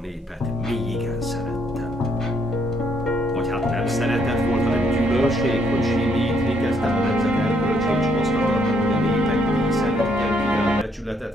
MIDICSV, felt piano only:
0, 0, Header, 1, 2, 480
1, 0, Start_track
1, 0, Key_signature, -5, "minor"
1, 0, Tempo, 528634
1, 372, Time_signature, 3, 2, 24, 8
1, 2288, Tempo, 547445
1, 4208, Tempo, 529101
1, 9745, End_track
2, 0, Start_track
2, 0, Title_t, "Felt piano"
2, 0, Program_c, 0, 0
2, 368, Note_on_c, 0, 34, 33
2, 560, Control_c, 0, 64, 127
2, 618, Note_on_c, 0, 65, 24
2, 855, Note_on_c, 0, 70, 26
2, 1000, Note_off_c, 0, 65, 0
2, 1106, Note_on_c, 0, 61, 30
2, 1238, Note_off_c, 0, 70, 0
2, 1339, Note_on_c, 0, 65, 31
2, 1483, Note_off_c, 0, 61, 0
2, 1585, Note_on_c, 0, 61, 31
2, 1717, Note_off_c, 0, 65, 0
2, 1771, Note_off_c, 0, 34, 0
2, 1816, Note_on_c, 0, 34, 42
2, 1827, Control_c, 0, 64, 0
2, 1958, Note_off_c, 0, 61, 0
2, 1981, Control_c, 0, 64, 127
2, 2056, Note_on_c, 0, 65, 32
2, 2291, Note_on_c, 0, 70, 36
2, 2434, Note_off_c, 0, 65, 0
2, 2531, Note_on_c, 0, 61, 40
2, 2671, Note_off_c, 0, 70, 0
2, 2762, Note_on_c, 0, 70, 61
2, 2770, Note_on_c, 0, 65, 38
2, 2918, Note_off_c, 0, 61, 0
2, 3029, Note_on_c, 0, 61, 31
2, 3169, Note_off_c, 0, 65, 0
2, 3228, Note_off_c, 0, 70, 0
2, 3234, Note_off_c, 0, 34, 0
2, 3257, Note_on_c, 0, 77, 55
2, 3271, Note_off_c, 0, 61, 0
2, 3275, Note_on_c, 0, 34, 40
2, 3282, Control_c, 0, 64, 0
2, 3395, Note_on_c, 0, 70, 29
2, 3445, Control_c, 0, 64, 127
2, 3513, Note_on_c, 0, 65, 27
2, 3581, Note_off_c, 0, 70, 0
2, 3634, Note_on_c, 0, 61, 29
2, 3698, Note_off_c, 0, 65, 0
2, 3749, Note_on_c, 0, 41, 31
2, 3817, Note_off_c, 0, 61, 0
2, 3863, Note_on_c, 0, 70, 34
2, 3932, Note_off_c, 0, 41, 0
2, 3979, Note_on_c, 0, 65, 35
2, 4047, Note_off_c, 0, 70, 0
2, 4094, Note_on_c, 0, 61, 31
2, 4164, Note_off_c, 0, 65, 0
2, 4169, Note_off_c, 0, 77, 0
2, 4196, Note_on_c, 0, 75, 52
2, 4213, Note_on_c, 0, 41, 30
2, 4282, Note_off_c, 0, 61, 0
2, 4329, Note_on_c, 0, 70, 31
2, 4403, Note_off_c, 0, 41, 0
2, 4447, Note_on_c, 0, 65, 32
2, 4520, Note_off_c, 0, 70, 0
2, 4569, Note_on_c, 0, 61, 31
2, 4639, Note_off_c, 0, 65, 0
2, 4647, Note_off_c, 0, 75, 0
2, 4656, Note_off_c, 0, 34, 0
2, 4676, Note_on_c, 0, 73, 54
2, 4686, Note_on_c, 0, 34, 40
2, 4704, Control_c, 0, 64, 0
2, 4759, Note_off_c, 0, 61, 0
2, 4803, Note_on_c, 0, 70, 33
2, 4853, Control_c, 0, 64, 127
2, 4920, Note_on_c, 0, 65, 29
2, 4994, Note_off_c, 0, 70, 0
2, 5043, Note_on_c, 0, 61, 31
2, 5111, Note_off_c, 0, 65, 0
2, 5173, Note_on_c, 0, 41, 34
2, 5232, Note_off_c, 0, 61, 0
2, 5291, Note_on_c, 0, 70, 30
2, 5357, Note_off_c, 0, 41, 0
2, 5407, Note_on_c, 0, 65, 34
2, 5476, Note_off_c, 0, 70, 0
2, 5527, Note_on_c, 0, 61, 30
2, 5596, Note_off_c, 0, 65, 0
2, 5599, Note_off_c, 0, 73, 0
2, 5643, Note_on_c, 0, 41, 28
2, 5648, Note_on_c, 0, 70, 51
2, 5718, Note_off_c, 0, 61, 0
2, 5760, Note_off_c, 0, 70, 0
2, 5773, Note_on_c, 0, 70, 31
2, 5840, Note_off_c, 0, 41, 0
2, 5892, Note_on_c, 0, 65, 33
2, 5969, Note_off_c, 0, 70, 0
2, 6016, Note_on_c, 0, 61, 33
2, 6090, Note_off_c, 0, 65, 0
2, 6100, Note_off_c, 0, 34, 0
2, 6131, Note_on_c, 0, 77, 59
2, 6134, Note_on_c, 0, 44, 40
2, 6138, Note_off_c, 0, 61, 0
2, 6153, Control_c, 0, 64, 0
2, 6258, Note_on_c, 0, 70, 31
2, 6294, Control_c, 0, 64, 127
2, 6375, Note_on_c, 0, 68, 33
2, 6450, Note_off_c, 0, 70, 0
2, 6495, Note_on_c, 0, 60, 34
2, 6568, Note_off_c, 0, 68, 0
2, 6608, Note_on_c, 0, 51, 29
2, 6687, Note_off_c, 0, 60, 0
2, 6728, Note_on_c, 0, 70, 35
2, 6804, Note_off_c, 0, 51, 0
2, 6851, Note_on_c, 0, 68, 38
2, 6924, Note_off_c, 0, 70, 0
2, 6975, Note_on_c, 0, 60, 32
2, 7044, Note_off_c, 0, 68, 0
2, 7055, Note_off_c, 0, 77, 0
2, 7078, Note_on_c, 0, 75, 48
2, 7094, Note_on_c, 0, 51, 33
2, 7165, Note_off_c, 0, 60, 0
2, 7211, Note_on_c, 0, 70, 33
2, 7285, Note_off_c, 0, 51, 0
2, 7326, Note_on_c, 0, 68, 33
2, 7403, Note_off_c, 0, 70, 0
2, 7449, Note_on_c, 0, 60, 37
2, 7522, Note_off_c, 0, 68, 0
2, 7531, Note_off_c, 0, 75, 0
2, 7536, Note_off_c, 0, 44, 0
2, 7561, Note_on_c, 0, 72, 63
2, 7576, Note_on_c, 0, 44, 48
2, 7591, Control_c, 0, 64, 0
2, 7644, Note_off_c, 0, 60, 0
2, 7695, Note_on_c, 0, 70, 35
2, 7754, Control_c, 0, 64, 127
2, 7811, Note_on_c, 0, 68, 34
2, 7886, Note_off_c, 0, 70, 0
2, 7927, Note_on_c, 0, 60, 36
2, 8004, Note_off_c, 0, 68, 0
2, 8043, Note_on_c, 0, 51, 32
2, 8122, Note_off_c, 0, 60, 0
2, 8170, Note_on_c, 0, 70, 41
2, 8239, Note_off_c, 0, 51, 0
2, 8294, Note_on_c, 0, 68, 37
2, 8362, Note_off_c, 0, 70, 0
2, 8413, Note_on_c, 0, 60, 32
2, 8484, Note_off_c, 0, 68, 0
2, 8488, Note_off_c, 0, 72, 0
2, 8526, Note_on_c, 0, 68, 54
2, 8531, Note_on_c, 0, 51, 33
2, 8603, Note_off_c, 0, 60, 0
2, 8642, Note_on_c, 0, 70, 37
2, 8721, Note_off_c, 0, 51, 0
2, 8748, Note_off_c, 0, 68, 0
2, 8761, Note_on_c, 0, 68, 41
2, 8836, Note_off_c, 0, 70, 0
2, 8885, Note_on_c, 0, 60, 34
2, 8955, Note_off_c, 0, 68, 0
2, 8972, Note_off_c, 0, 44, 0
2, 8997, Note_on_c, 0, 73, 58
2, 9006, Note_off_c, 0, 60, 0
2, 9007, Note_on_c, 0, 37, 44
2, 9025, Control_c, 0, 64, 0
2, 9125, Note_on_c, 0, 77, 38
2, 9165, Control_c, 0, 64, 127
2, 9241, Note_on_c, 0, 68, 34
2, 9316, Note_off_c, 0, 77, 0
2, 9366, Note_on_c, 0, 61, 37
2, 9435, Note_off_c, 0, 68, 0
2, 9489, Note_on_c, 0, 44, 38
2, 9558, Note_off_c, 0, 61, 0
2, 9611, Note_on_c, 0, 77, 41
2, 9680, Note_off_c, 0, 44, 0
2, 9686, Note_off_c, 0, 73, 0
2, 9745, Note_off_c, 0, 37, 0
2, 9745, Note_off_c, 0, 77, 0
2, 9745, End_track
0, 0, End_of_file